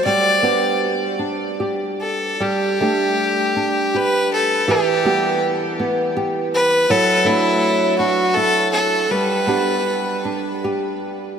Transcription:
X:1
M:3/4
L:1/8
Q:1/4=80
K:G
V:1 name="Fiddle"
d2 z3 A | G4 B A | G2 z3 B | A E2 F A A |
B4 z2 |]
V:2 name="Nylon-string guitar"
[G,G] [B,DG]2 D G2 | [G,G] [A,DG]2 D G2 | [E,G] [G,B,G]2 B, G2 | [F,E] [A,DE]2 D E2 |
[G,G] [B,DG]2 D G2 |]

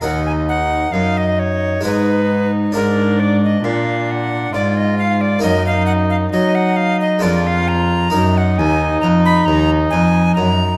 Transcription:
X:1
M:3/4
L:1/16
Q:1/4=67
K:Ebm
V:1 name="Recorder"
g a g2 f e d2 c3 z | B2 =d e f2 g2 d e f d | e f g f e g f e =d f b2- | b g a2 b c' b2 a2 b2 |]
V:2 name="Violin"
E4 E4 E4 | =D4 D4 F4 | E4 E4 F4 | E12 |]
V:3 name="Harpsichord"
[EB]8 [A,EA]4 | [=DB]12 | [B,EB]8 [A,=DB]4 | [EB]12 |]
V:4 name="Harpsichord" clef=bass
E,,4 G,,4 A,,4 | A,,4 B,,4 A,,4 | G,,4 G,4 F,,4 | G,,2 E,,2 F,,2 E,,2 F,,2 G,,2 |]
V:5 name="Cello" clef=bass
E,,4 G,,4 A,,4 | A,,4 B,,4 A,,4 | G,,4 G,4 F,,4 | G,,2 E,,2 F,,2 E,,2 F,,2 G,,2 |]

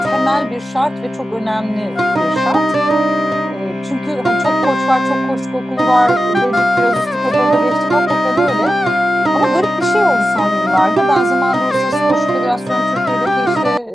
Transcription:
X:1
M:6/8
L:1/16
Q:3/8=104
K:Cm
V:1 name="Shawm"
e4- e/2 z6 z3/2 | z8 f2 e2 | c2 e2 d2 e6 | z8 f2 e2 |
c8 z4 | e3 f e2 g2 f4 | e3/2 d/2 c2 d2 e4 f2 | e3 f e2 g2 f4 |
e2 c2 e2 f6 | e3 f e2 g2 f4 | e2 c2 d2 e4 z2 | e3 f e2 g2 f e d2 |]
V:2 name="Lute"
E4- E/2 z6 z3/2 | z8 F2 E2 | C2 E2 D2 E4 E2 | z8 F2 E2 |
C8 z4 | E3 F3 G2 F2 F2 | E4 D2 E2 E2 F2 | E3 F E2 G2 F4 |
E3/2 D/2 C2 E2 F6 | E4 E2 G2 F4 | E2 C2 D2 E2 F2 z2 | E3 F E2 G2 F E D2 |]
V:3 name="Hurdy-gurdy" clef=bass
[C,G,]12 | [C,G,]12- | [C,G,]12- | [C,G,]12- |
[C,G,]12 | [C,G,]12- | [C,G,]12- | [C,G,]12- |
[C,G,]12 | [C,G,]12- | [C,G,]12- | [C,G,]12 |]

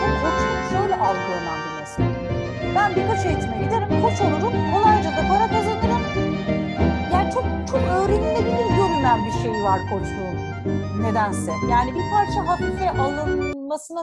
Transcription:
X:1
M:3/4
L:1/16
Q:1/4=187
K:Gm
V:1 name="Bandoneon"
[ca]2 [Ac^f]6 f2 f2 | [Bdg]8- [Bdg]2 z2 | [K:Bb] z12 | z12 |
z12 | z12 | z12 | z12 |
z12 | z8 z2 b2- | [K:Gm] b2 g2 g4 g2 f2 | d2 e2 d3 c d2 c'2- |
c'2 b2 b4 b2 a2 | ^f2 g2 f3 d f2 d'2 |]
V:2 name="Violin section"
A2 ^F6 F2 F2 | z12 | [K:Bb] c4 d2 e2 f4 | g8 z4 |
e2 f2 g4 b2 a2 | g8 f3 z | d6 e2 f2 f2 | g8 z4 |
c4 z2 e2 f2 b2- | b8 z4 | [K:Gm] z12 | z12 |
z12 | z4 ^F3 D F2 d2 |]
V:3 name="String section"
[CDG]2 z2 [CD^F]2 z2 [CDF]2 z2 | z12 | [K:Bb] [B,CF]2 z2 [B,CF]2 z2 [B,CF]2 z2 | [=B,DG]2 z2 [B,DG]2 z2 [B,DG]2 z2 |
[CEB]2 z2 [CEB]2 z2 [CEB]2 z2 | [A,FG]2 z2 [A,FG]2 z2 [A,FG]2 z2 | [B,EG]2 z2 [B,EG]2 z2 [B,EG]2 z2 | [C=EB]2 z2 [CEB]2 z2 [CEB]2 z2 |
[CFB]2 z2 [CFB]2 z2 [A,FG]2 z2 | [B,DF]2 z2 [B,DF]2 z2 [B,DF]2 z2 | [K:Gm] z12 | z12 |
z12 | z12 |]
V:4 name="Nylon-string guitar"
[D,G,C]2 z2 [D,A,C^F]2 z2 [D,A,CF]2 z2 | z12 | [K:Bb] [F,B,CF]2 z2 [F,B,CF]2 z2 [F,B,CF]2 z2 | [=B,,D,G,=B,G]2 z2 [B,,D,G,B,G]2 z2 [B,,D,G,B,G]2 z2 |
[C,G,B,EG]2 z2 [C,G,B,EG]2 z2 [C,G,B,EG]2 z2 | [F,G,CF]2 z2 [F,G,CF]2 z2 [F,G,CF]2 z2 | [E,G,B,EG]2 z2 [E,G,B,EG]2 z2 [E,G,B,EG]2 z2 | [=E,G,C=E]2 z2 [E,G,CE]2 z2 [E,G,CE]2 z2 |
[F,B,CF]2 z2 [F,B,CF]2 z2 [F,G,CF]2 z2 | [D,B,DF]2 z2 [D,B,DF]2 z2 [D,B,DF]2 z2 | [K:Gm] [D,F,B,DG]2 z2 [D,F,B,DG]2 z2 [D,F,B,DG]2 z2 | [D,G,B,EG]2 z2 [D,G,B,EG]2 z2 [D,G,B,EG]2 z2 |
[C,E,B,CG]2 z2 [C,E,B,CG]2 z2 [C,E,B,CG]2 z2 | [D,A,D^F]2 z2 [D,A,DF]2 z2 [D,A,DF]2 z2 |]
V:5 name="Double bass" clef=bass
D,,2 z2 D,,2 z2 A,,,2 z2 | z12 | [K:Bb] B,,,2 z2 F,,,2 z2 B,,,2 F,,,2 | G,,,2 z2 D,,2 z2 G,,,2 z2 |
G,,,2 z2 G,,,2 z2 G,,,2 E,,2 | F,,2 z2 C,,2 z2 F,,2 z2 | E,,2 z2 B,,,2 z2 E,,2 z2 | =E,,2 z2 E,,2 z2 E,,2 _E,,2 |
F,,2 z2 C,,2 z2 F,,2 z2 | B,,,2 z2 F,,,2 z2 B,,,2 z2 | [K:Gm] G,,,2 z2 D,,2 z2 G,,,2 F,,,2 | G,,,2 z2 G,,,2 z2 G,,,2 B,,,2 |
C,,2 z2 G,,,2 z2 C,,2 C,,2 | D,,2 z2 A,,,2 z2 D,,2 z2 |]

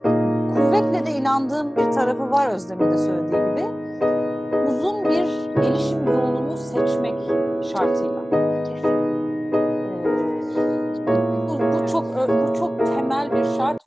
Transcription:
X:1
M:4/4
L:1/16
Q:1/4=87
K:G#m
V:1 name="Upright piano"
[A,DGd]3 [A,DGc]6 z [A,DGA]4- [A,DGA] z | [B,DGd]3 [B,DGd]4 [B,DGd]3 [B,DGd]3 [B,DGd]3 | [B,EGc]3 [B,EGB]4 [B,EGc]3 [B,EGc]3 [B,EGc]3 | [B,DGd]3 [B,DGd]4 [B,DGd]3 [B,DGA]3 [B,DGd]3 |
[A,EGc]3 [A,EGc]4 [A,EGc]3 [A,EGA]3 [A,EGc]3 |]
V:2 name="Upright piano" clef=bass
A,,16 | [G,,D,]16 | [C,,G,,]16 | [G,,D,]16 |
A,,16 |]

